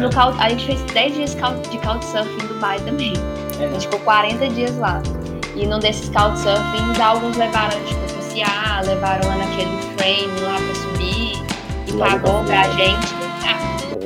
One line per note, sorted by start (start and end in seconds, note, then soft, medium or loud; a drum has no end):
0.00 0.71 D2 medium
0.00 0.58 D3 medium
0.00 0.59 C4 medium
0.00 0.59 E4 medium
0.00 0.60 F4 medium
0.00 0.63 G4 medium
0.11 1.29 C4 medium
0.11 kick medium
0.11 closed hi-hat medium
0.32 cross-stick soft
0.32 closed hi-hat soft
0.49 closed hi-hat medium
0.69 1.19 D3 medium
0.69 1.20 C4 medium
0.69 1.20 E4 medium
0.69 1.20 F4 medium
0.69 1.21 A4 medium
0.69 kick medium
0.69 closed hi-hat soft
0.88 cross-stick loud
0.88 closed hi-hat medium
1.09 closed hi-hat soft
1.24 1.58 E2 medium
1.24 1.93 D3 medium
1.24 1.94 C4 medium
1.24 1.67 D4 medium
1.24 1.94 E4 medium
1.24 1.95 G4 medium
1.24 1.95 A4 medium
1.24 closed hi-hat medium
1.47 cross-stick soft
1.47 closed hi-hat soft
1.64 2.23 E4 medium
1.64 closed hi-hat medium
1.84 kick medium
1.84 closed hi-hat soft
2.00 3.04 D3 medium
2.00 3.04 C4 medium
2.00 3.05 E4 medium
2.00 3.05 F4 medium
2.00 3.05 A4 medium
2.00 closed hi-hat medium
2.23 2.42 G4 medium
2.23 closed hi-hat soft
2.39 2.80 A4 medium
2.39 cross-stick medium
2.39 closed hi-hat medium
2.61 closed hi-hat soft
2.78 3.10 C#2 medium
2.78 5.81 D4 medium
2.78 closed hi-hat medium
2.99 closed hi-hat soft
3.14 3.80 D2 medium
3.14 3.67 D3 medium
3.14 3.67 D4 medium
3.14 3.67 F4 medium
3.14 3.68 G4 medium
3.14 3.68 A4 medium
3.14 3.68 C5 medium
3.14 kick loud
3.14 closed hi-hat medium
3.36 cross-stick soft
3.36 closed hi-hat soft
3.53 closed hi-hat medium
3.73 4.23 D3 medium
3.73 4.23 D4 medium
3.73 4.23 F4 medium
3.73 4.24 G4 medium
3.73 4.24 A4 medium
3.73 4.24 C5 medium
3.73 closed hi-hat soft
3.92 cross-stick loud
3.92 closed hi-hat medium
4.12 muted fingered electric bass stroke soft
4.12 closed hi-hat soft
4.28 4.62 F2 medium
4.28 4.97 D3 medium
4.28 4.97 D4 medium
4.28 4.98 F4 medium
4.28 4.98 G4 medium
4.28 4.99 A4 medium
4.28 4.99 C5 medium
4.28 closed hi-hat medium
4.50 cross-stick soft
4.50 closed hi-hat soft
4.67 5.00 D3 medium
4.67 closed hi-hat medium
4.87 kick medium
4.87 closed hi-hat soft
5.04 5.37 E2 medium
5.04 5.73 D3 medium
5.04 5.73 D4 medium
5.04 5.74 F4 medium
5.04 5.74 G4 medium
5.04 5.74 A4 medium
5.04 5.13 A#4 medium
5.04 kick medium
5.04 closed hi-hat medium
5.14 5.78 B4 medium
5.26 closed hi-hat soft
5.43 cross-stick medium
5.43 closed hi-hat medium
5.62 5.77 D2 medium
5.62 kick medium
5.62 closed hi-hat soft
5.80 5.99 C2 medium
5.80 6.15 D3 medium
5.80 6.15 D4 medium
5.80 6.15 F4 medium
5.80 6.16 G4 medium
5.80 6.16 A4 medium
5.80 6.16 C5 medium
5.80 closed hi-hat medium
6.02 6.17 C#2 medium
6.02 closed hi-hat soft
6.18 6.69 D2 loud
6.18 7.22 D3 medium
6.18 9.19 F3 medium
6.18 7.22 A3 medium
6.18 7.23 C4 medium
6.18 7.36 F4 loud
6.18 7.23 F4 medium
6.18 9.19 E5 medium
6.18 7.23 E5 medium
6.18 9.19 C6 medium
6.18 kick loud
6.18 closed hi-hat medium
6.18 maracas medium
6.39 snare soft
6.39 closed hi-hat soft
6.39 maracas soft
6.56 closed hi-hat medium
6.56 maracas soft
6.77 muted fingered electric bass stroke soft
6.77 kick medium
6.77 closed hi-hat soft
6.77 maracas soft
6.94 finger snap medium
6.94 snare loud
6.94 closed hi-hat loud
6.94 maracas medium
7.15 closed hi-hat soft
7.15 maracas soft
7.32 7.51 D3 medium
7.32 7.51 A3 medium
7.32 7.52 C4 medium
7.32 7.75 E4 medium
7.32 7.52 E4 medium
7.32 7.53 F4 medium
7.32 muted fingered electric bass stroke soft
7.32 closed hi-hat medium
7.32 maracas soft
7.53 7.69 C2 medium
7.53 8.88 D3 medium
7.53 8.88 A3 medium
7.53 8.88 C4 medium
7.53 8.89 E4 medium
7.53 8.89 F4 medium
7.53 snare soft
7.53 closed hi-hat soft
7.53 maracas soft
7.71 8.48 D4 medium
7.71 closed hi-hat medium
7.71 maracas medium
7.91 kick loud
7.91 closed hi-hat soft
7.91 maracas soft
8.07 closed hi-hat medium
8.07 maracas soft
8.29 closed hi-hat soft
8.29 maracas medium
8.45 finger snap medium
8.45 snare loud
8.45 closed hi-hat medium
8.45 maracas medium
8.66 kick medium
8.66 closed hi-hat soft
8.66 maracas soft
8.83 9.18 G#1 medium
8.83 9.20 D4 medium
8.83 closed hi-hat medium
8.83 maracas soft
9.05 closed hi-hat medium
9.05 maracas soft
9.21 9.73 A1 loud
9.21 10.25 A2 medium
9.21 10.26 A3 medium
9.21 10.26 B3 medium
9.21 10.27 C#4 medium
9.21 9.95 E4 medium
9.21 12.22 G4 medium
9.21 12.22 C#5 medium
9.21 12.22 B5 medium
9.21 kick loud
9.21 closed hi-hat medium
9.21 maracas medium
9.25 10.27 G4 loud
9.43 snare soft
9.43 closed hi-hat soft
9.43 maracas soft
9.59 closed hi-hat medium
9.59 maracas soft
9.81 muted fingered electric bass stroke soft
9.81 closed hi-hat soft
9.81 maracas soft
9.98 11.47 G4 loud
9.98 finger snap medium
9.98 snare loud
9.98 closed hi-hat loud
9.98 maracas medium
10.19 closed hi-hat soft
10.19 maracas soft
10.36 10.55 A2 medium
10.36 10.55 A3 medium
10.36 10.56 B3 medium
10.36 10.56 C#4 medium
10.36 10.56 E4 medium
10.36 muted fingered electric bass stroke soft
10.36 closed hi-hat medium
10.36 maracas soft
10.56 11.05 A1 medium
10.56 11.76 A2 medium
10.56 11.76 A3 medium
10.56 11.76 B3 medium
10.56 11.77 C#4 medium
10.56 11.77 E4 medium
10.56 snare soft
10.56 closed hi-hat soft
10.56 maracas medium
10.75 closed hi-hat medium
10.75 maracas medium
10.95 kick loud
10.95 closed hi-hat soft
10.95 maracas soft
11.12 11.48 E5 medium
11.12 muted fingered electric bass stroke soft
11.12 kick medium
11.12 closed hi-hat medium
11.12 maracas soft
11.34 11.48 F1 medium
11.34 closed hi-hat soft
11.34 maracas soft
11.49 11.86 G5 medium
11.49 finger snap medium
11.49 snare loud
11.49 closed hi-hat loud
11.49 maracas medium
11.69 kick loud
11.69 closed hi-hat soft
11.69 maracas soft
11.87 12.21 C#2 medium
11.87 12.22 A2 medium
11.87 12.23 A3 medium
11.87 12.23 B3 medium
11.87 12.24 C#4 medium
11.87 12.24 B5 medium
11.87 closed hi-hat medium
11.87 maracas soft
11.91 12.24 A4 medium
12.09 closed hi-hat medium
12.09 maracas soft
12.26 12.77 D2 loud
12.26 13.30 D3 medium
12.26 13.94 F3 medium
12.26 13.30 A3 medium
12.26 13.30 C4 medium
12.26 13.45 F4 loud
12.26 13.31 F4 loud
12.26 13.94 E5 medium
12.26 13.31 E5 medium
12.26 13.94 C6 medium
12.26 kick loud
12.26 closed hi-hat medium
12.26 maracas medium
12.46 snare soft
12.46 closed hi-hat soft
12.46 maracas soft
12.63 closed hi-hat medium
12.63 maracas soft
12.84 muted fingered electric bass stroke soft
12.84 kick medium
12.84 closed hi-hat soft
12.84 maracas soft
13.02 finger snap medium
13.02 snare loud
13.02 closed hi-hat loud
13.02 maracas medium
13.21 closed hi-hat soft
13.21 maracas medium
13.40 13.59 D3 medium
13.40 13.59 A3 medium
13.40 13.59 C4 medium
13.40 13.60 E4 medium
13.40 13.80 E4 loud
13.40 13.60 F4 medium
13.40 muted fingered electric bass stroke soft
13.40 closed hi-hat medium
13.40 maracas soft
13.59 13.94 D3 medium
13.59 13.94 A3 medium
13.59 13.94 C4 medium
13.59 13.94 E4 medium
13.59 13.68 F#4 medium
13.59 snare soft
13.59 closed hi-hat soft
13.59 maracas soft
13.64 13.77 C2 loud
13.70 13.94 G4 medium
13.78 13.94 D4 medium
13.78 closed hi-hat medium
13.78 maracas medium